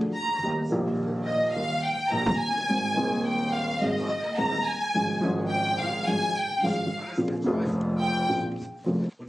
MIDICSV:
0, 0, Header, 1, 4, 480
1, 0, Start_track
1, 0, Key_signature, -4, "major"
1, 0, Tempo, 564440
1, 367, Time_signature, 4, 2, 24, 8
1, 5169, Tempo, 557103
1, 7776, End_track
2, 0, Start_track
2, 0, Title_t, "Violin section"
2, 0, Program_c, 0, 48
2, 131, Note_on_c, 0, 82, 87
2, 352, Note_off_c, 0, 82, 0
2, 1059, Note_on_c, 0, 75, 73
2, 1293, Note_off_c, 0, 75, 0
2, 1303, Note_on_c, 0, 77, 82
2, 1536, Note_off_c, 0, 77, 0
2, 1561, Note_on_c, 0, 79, 75
2, 1789, Note_on_c, 0, 82, 79
2, 1804, Note_off_c, 0, 79, 0
2, 2039, Note_off_c, 0, 82, 0
2, 2041, Note_on_c, 0, 80, 88
2, 2733, Note_off_c, 0, 80, 0
2, 2771, Note_on_c, 0, 79, 82
2, 2995, Note_off_c, 0, 79, 0
2, 3000, Note_on_c, 0, 77, 83
2, 3245, Note_off_c, 0, 77, 0
2, 3253, Note_on_c, 0, 75, 79
2, 3721, Note_on_c, 0, 82, 83
2, 3731, Note_off_c, 0, 75, 0
2, 3966, Note_off_c, 0, 82, 0
2, 3974, Note_on_c, 0, 80, 85
2, 4452, Note_off_c, 0, 80, 0
2, 4663, Note_on_c, 0, 79, 94
2, 4898, Note_off_c, 0, 79, 0
2, 4919, Note_on_c, 0, 77, 82
2, 5148, Note_on_c, 0, 80, 91
2, 5163, Note_off_c, 0, 77, 0
2, 5399, Note_off_c, 0, 80, 0
2, 5416, Note_on_c, 0, 79, 81
2, 5654, Note_off_c, 0, 79, 0
2, 5661, Note_on_c, 0, 77, 71
2, 6017, Note_off_c, 0, 77, 0
2, 6827, Note_on_c, 0, 79, 94
2, 7060, Note_off_c, 0, 79, 0
2, 7776, End_track
3, 0, Start_track
3, 0, Title_t, "Upright piano"
3, 0, Program_c, 1, 0
3, 0, Note_on_c, 1, 38, 52
3, 0, Note_on_c, 1, 50, 49
3, 0, Note_on_c, 1, 53, 43
3, 0, Note_on_c, 1, 58, 39
3, 0, Note_on_c, 1, 62, 39
3, 0, Note_on_c, 1, 68, 49
3, 90, Note_off_c, 1, 38, 0
3, 90, Note_off_c, 1, 50, 0
3, 90, Note_off_c, 1, 53, 0
3, 92, Note_off_c, 1, 58, 0
3, 92, Note_off_c, 1, 62, 0
3, 93, Note_off_c, 1, 68, 0
3, 366, Note_on_c, 1, 51, 51
3, 369, Note_on_c, 1, 67, 55
3, 372, Note_on_c, 1, 55, 41
3, 373, Note_on_c, 1, 39, 53
3, 374, Note_on_c, 1, 58, 37
3, 569, Note_off_c, 1, 67, 0
3, 570, Note_off_c, 1, 51, 0
3, 570, Note_off_c, 1, 55, 0
3, 571, Note_off_c, 1, 39, 0
3, 571, Note_off_c, 1, 58, 0
3, 588, Note_on_c, 1, 51, 65
3, 602, Note_on_c, 1, 55, 60
3, 609, Note_on_c, 1, 46, 78
3, 611, Note_on_c, 1, 34, 79
3, 613, Note_on_c, 1, 58, 61
3, 628, Note_on_c, 1, 67, 71
3, 1277, Note_off_c, 1, 51, 0
3, 1284, Note_off_c, 1, 55, 0
3, 1288, Note_off_c, 1, 46, 0
3, 1289, Note_off_c, 1, 34, 0
3, 1290, Note_off_c, 1, 58, 0
3, 1297, Note_off_c, 1, 67, 0
3, 1324, Note_on_c, 1, 39, 47
3, 1327, Note_on_c, 1, 51, 45
3, 1327, Note_on_c, 1, 58, 37
3, 1327, Note_on_c, 1, 67, 46
3, 1329, Note_on_c, 1, 55, 39
3, 1526, Note_off_c, 1, 39, 0
3, 1527, Note_off_c, 1, 51, 0
3, 1527, Note_off_c, 1, 58, 0
3, 1527, Note_off_c, 1, 67, 0
3, 1528, Note_off_c, 1, 55, 0
3, 1798, Note_on_c, 1, 46, 43
3, 1800, Note_on_c, 1, 51, 37
3, 1800, Note_on_c, 1, 55, 35
3, 1803, Note_on_c, 1, 34, 44
3, 1806, Note_on_c, 1, 58, 36
3, 1807, Note_on_c, 1, 67, 46
3, 2005, Note_off_c, 1, 46, 0
3, 2006, Note_off_c, 1, 51, 0
3, 2006, Note_off_c, 1, 55, 0
3, 2007, Note_off_c, 1, 34, 0
3, 2009, Note_off_c, 1, 58, 0
3, 2009, Note_off_c, 1, 67, 0
3, 2287, Note_on_c, 1, 51, 42
3, 2289, Note_on_c, 1, 44, 50
3, 2290, Note_on_c, 1, 60, 42
3, 2290, Note_on_c, 1, 68, 49
3, 2293, Note_on_c, 1, 32, 55
3, 2295, Note_on_c, 1, 56, 41
3, 2488, Note_off_c, 1, 51, 0
3, 2491, Note_off_c, 1, 44, 0
3, 2491, Note_off_c, 1, 60, 0
3, 2491, Note_off_c, 1, 68, 0
3, 2493, Note_off_c, 1, 32, 0
3, 2494, Note_off_c, 1, 56, 0
3, 2501, Note_on_c, 1, 51, 66
3, 2519, Note_on_c, 1, 56, 58
3, 2521, Note_on_c, 1, 39, 69
3, 2522, Note_on_c, 1, 27, 77
3, 2527, Note_on_c, 1, 60, 62
3, 2534, Note_on_c, 1, 68, 62
3, 3202, Note_off_c, 1, 51, 0
3, 3211, Note_off_c, 1, 39, 0
3, 3211, Note_off_c, 1, 56, 0
3, 3212, Note_off_c, 1, 27, 0
3, 3214, Note_off_c, 1, 60, 0
3, 3218, Note_off_c, 1, 68, 0
3, 3241, Note_on_c, 1, 51, 44
3, 3243, Note_on_c, 1, 32, 52
3, 3244, Note_on_c, 1, 44, 50
3, 3245, Note_on_c, 1, 56, 41
3, 3245, Note_on_c, 1, 60, 41
3, 3251, Note_on_c, 1, 68, 47
3, 3448, Note_off_c, 1, 51, 0
3, 3449, Note_off_c, 1, 32, 0
3, 3449, Note_off_c, 1, 44, 0
3, 3450, Note_off_c, 1, 56, 0
3, 3450, Note_off_c, 1, 60, 0
3, 3453, Note_off_c, 1, 68, 0
3, 3724, Note_on_c, 1, 27, 49
3, 3724, Note_on_c, 1, 56, 43
3, 3725, Note_on_c, 1, 60, 40
3, 3727, Note_on_c, 1, 39, 49
3, 3727, Note_on_c, 1, 51, 43
3, 3727, Note_on_c, 1, 68, 45
3, 3929, Note_off_c, 1, 27, 0
3, 3929, Note_off_c, 1, 56, 0
3, 3929, Note_off_c, 1, 60, 0
3, 3930, Note_off_c, 1, 39, 0
3, 3930, Note_off_c, 1, 51, 0
3, 3930, Note_off_c, 1, 68, 0
3, 4204, Note_on_c, 1, 44, 54
3, 4206, Note_on_c, 1, 53, 41
3, 4211, Note_on_c, 1, 56, 40
3, 4211, Note_on_c, 1, 68, 49
3, 4212, Note_on_c, 1, 61, 43
3, 4213, Note_on_c, 1, 32, 54
3, 4409, Note_off_c, 1, 44, 0
3, 4410, Note_off_c, 1, 53, 0
3, 4412, Note_off_c, 1, 56, 0
3, 4412, Note_off_c, 1, 61, 0
3, 4412, Note_off_c, 1, 68, 0
3, 4413, Note_off_c, 1, 32, 0
3, 4428, Note_on_c, 1, 53, 68
3, 4446, Note_on_c, 1, 56, 65
3, 4450, Note_on_c, 1, 32, 75
3, 4450, Note_on_c, 1, 44, 79
3, 4452, Note_on_c, 1, 61, 64
3, 4467, Note_on_c, 1, 68, 74
3, 5121, Note_off_c, 1, 53, 0
3, 5130, Note_off_c, 1, 56, 0
3, 5132, Note_off_c, 1, 32, 0
3, 5132, Note_off_c, 1, 44, 0
3, 5133, Note_off_c, 1, 61, 0
3, 5141, Note_off_c, 1, 68, 0
3, 5160, Note_on_c, 1, 53, 43
3, 5163, Note_on_c, 1, 32, 48
3, 5164, Note_on_c, 1, 44, 53
3, 5164, Note_on_c, 1, 61, 36
3, 5166, Note_on_c, 1, 56, 38
3, 5166, Note_on_c, 1, 68, 45
3, 5367, Note_off_c, 1, 53, 0
3, 5368, Note_off_c, 1, 32, 0
3, 5369, Note_off_c, 1, 44, 0
3, 5369, Note_off_c, 1, 61, 0
3, 5370, Note_off_c, 1, 56, 0
3, 5370, Note_off_c, 1, 68, 0
3, 5640, Note_on_c, 1, 53, 44
3, 5643, Note_on_c, 1, 44, 50
3, 5644, Note_on_c, 1, 61, 41
3, 5646, Note_on_c, 1, 32, 48
3, 5646, Note_on_c, 1, 56, 40
3, 5651, Note_on_c, 1, 68, 50
3, 5847, Note_off_c, 1, 53, 0
3, 5849, Note_off_c, 1, 44, 0
3, 5849, Note_off_c, 1, 61, 0
3, 5850, Note_off_c, 1, 56, 0
3, 5851, Note_off_c, 1, 32, 0
3, 5853, Note_off_c, 1, 68, 0
3, 6112, Note_on_c, 1, 34, 55
3, 6113, Note_on_c, 1, 46, 59
3, 6115, Note_on_c, 1, 58, 43
3, 6117, Note_on_c, 1, 49, 49
3, 6118, Note_on_c, 1, 60, 40
3, 6121, Note_on_c, 1, 65, 51
3, 6323, Note_off_c, 1, 34, 0
3, 6324, Note_off_c, 1, 46, 0
3, 6324, Note_off_c, 1, 58, 0
3, 6325, Note_off_c, 1, 49, 0
3, 6326, Note_off_c, 1, 60, 0
3, 6328, Note_off_c, 1, 65, 0
3, 6344, Note_on_c, 1, 49, 73
3, 6353, Note_on_c, 1, 58, 65
3, 6360, Note_on_c, 1, 29, 80
3, 6363, Note_on_c, 1, 41, 82
3, 6370, Note_on_c, 1, 60, 60
3, 6378, Note_on_c, 1, 65, 75
3, 7040, Note_off_c, 1, 49, 0
3, 7045, Note_off_c, 1, 58, 0
3, 7048, Note_off_c, 1, 29, 0
3, 7049, Note_off_c, 1, 41, 0
3, 7053, Note_off_c, 1, 60, 0
3, 7057, Note_off_c, 1, 65, 0
3, 7070, Note_on_c, 1, 58, 41
3, 7071, Note_on_c, 1, 46, 59
3, 7071, Note_on_c, 1, 49, 44
3, 7074, Note_on_c, 1, 34, 56
3, 7075, Note_on_c, 1, 60, 43
3, 7075, Note_on_c, 1, 65, 54
3, 7280, Note_off_c, 1, 58, 0
3, 7281, Note_off_c, 1, 46, 0
3, 7281, Note_off_c, 1, 49, 0
3, 7282, Note_off_c, 1, 34, 0
3, 7283, Note_off_c, 1, 60, 0
3, 7283, Note_off_c, 1, 65, 0
3, 7562, Note_on_c, 1, 58, 44
3, 7565, Note_on_c, 1, 29, 56
3, 7565, Note_on_c, 1, 49, 44
3, 7566, Note_on_c, 1, 41, 53
3, 7566, Note_on_c, 1, 65, 49
3, 7567, Note_on_c, 1, 60, 42
3, 7767, Note_off_c, 1, 58, 0
3, 7768, Note_off_c, 1, 29, 0
3, 7769, Note_off_c, 1, 41, 0
3, 7769, Note_off_c, 1, 49, 0
3, 7769, Note_off_c, 1, 60, 0
3, 7769, Note_off_c, 1, 65, 0
3, 7776, End_track
4, 0, Start_track
4, 0, Title_t, "Double bass"
4, 0, Program_c, 2, 43
4, 0, Note_on_c, 2, 38, 65
4, 90, Note_off_c, 2, 38, 0
4, 370, Note_on_c, 2, 39, 55
4, 569, Note_off_c, 2, 39, 0
4, 598, Note_on_c, 2, 34, 82
4, 1282, Note_off_c, 2, 34, 0
4, 1320, Note_on_c, 2, 39, 52
4, 1523, Note_off_c, 2, 39, 0
4, 1793, Note_on_c, 2, 34, 54
4, 2002, Note_off_c, 2, 34, 0
4, 2275, Note_on_c, 2, 32, 52
4, 2484, Note_off_c, 2, 32, 0
4, 2516, Note_on_c, 2, 39, 80
4, 3209, Note_off_c, 2, 39, 0
4, 3245, Note_on_c, 2, 32, 57
4, 3450, Note_off_c, 2, 32, 0
4, 3722, Note_on_c, 2, 39, 65
4, 3927, Note_off_c, 2, 39, 0
4, 4204, Note_on_c, 2, 32, 49
4, 4409, Note_off_c, 2, 32, 0
4, 4439, Note_on_c, 2, 32, 93
4, 5126, Note_off_c, 2, 32, 0
4, 5161, Note_on_c, 2, 32, 60
4, 5368, Note_off_c, 2, 32, 0
4, 5648, Note_on_c, 2, 32, 62
4, 5851, Note_off_c, 2, 32, 0
4, 6128, Note_on_c, 2, 34, 55
4, 6331, Note_off_c, 2, 34, 0
4, 6370, Note_on_c, 2, 29, 91
4, 7053, Note_off_c, 2, 29, 0
4, 7092, Note_on_c, 2, 34, 56
4, 7291, Note_off_c, 2, 34, 0
4, 7559, Note_on_c, 2, 29, 59
4, 7765, Note_off_c, 2, 29, 0
4, 7776, End_track
0, 0, End_of_file